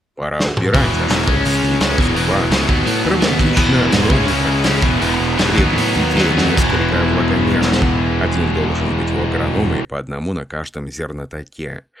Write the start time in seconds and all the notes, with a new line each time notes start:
0.40 snare
0.57 mid tom
0.74 E1 E2 B2 E3, kick, open hi-hat
0.92 E1
1.09 E1 E2 B2 E3, snare, open hi-hat
1.27 C#2 C#3 G#3 C#4, kick
1.45 C#2 C#3 G#3 C#4, open hi-hat
1.63 C#2
1.80 C#2 C#3 G#3 C#4, snare, open hi-hat
1.98 E1 E2 B2 E3, kick
2.15 E1 E2 B2 E3, open hi-hat
2.33 E1
2.50 C#2 E2 B2 E3, snare, open hi-hat
2.68 D#2 B2 F#3 B3, kick
2.85 A2 B2 F#3 B3, open hi-hat
3.05 D#2
3.21 D#2 B2 F#3 B3, snare, open hi-hat
3.38 B2 F#3 B3, kick
3.56 E1 E2 B2 E3 G#3 B3, kick, crash
3.60 E4
3.74 E1
3.91 E1 E2 B2 E3, snare, open hi-hat
4.09 C#2 C#3 G#3 C#4 E4, kick
4.26 C#2 C#3 G#3 C#4, open hi-hat
4.48 C#2
4.63 C#2 C#3 G#3 C#4 E4, snare, open hi-hat
4.81 E1 E2 B2 E3 G#3 B3 E4, kick
5.00 E1 E2 B2 E3, open hi-hat
5.20 E1
5.37 E1 E2 B2 E3 G#3 B3 E4, snare, open hi-hat
5.56 D#2 B2 D#3 F#3 B3 D#4, kick
5.77 A2 B2 F#3 B3, open hi-hat
5.96 D#2
6.15 D#2 B2 D#3 F#3 B3 D#4, snare
6.37 B2 F#3 B3, snare
6.56 E1 E2 B2 E3 G#3 B3 E4, kick, crash
6.60 E3
7.62 snare
7.72 snare
7.82 kick